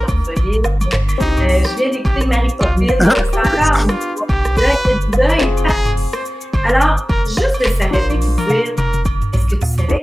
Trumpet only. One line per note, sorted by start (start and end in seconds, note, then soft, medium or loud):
1.21 1.45 D#4 loud
1.65 1.75 G4 medium
2.05 2.19 G4 medium
2.61 2.75 F4 medium
3.45 3.59 G4 loud
3.90 4.13 F4 medium
4.30 4.53 G4 medium
4.58 4.99 B4 loud
5.69 5.93 G#4 loud
6.14 6.24 C5 medium
6.54 6.67 C5 medium
7.10 7.23 A#4 medium
7.94 8.08 C5 loud
8.38 8.62 A#4 medium
8.78 9.02 A#4 medium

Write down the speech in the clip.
orphelines. Euh, je viens d'écouter Marie Poppins. C'est encore une de deuil. Il y a du deuil partout. Alors, juste de s'arrêter et de dire est-ce que tu savais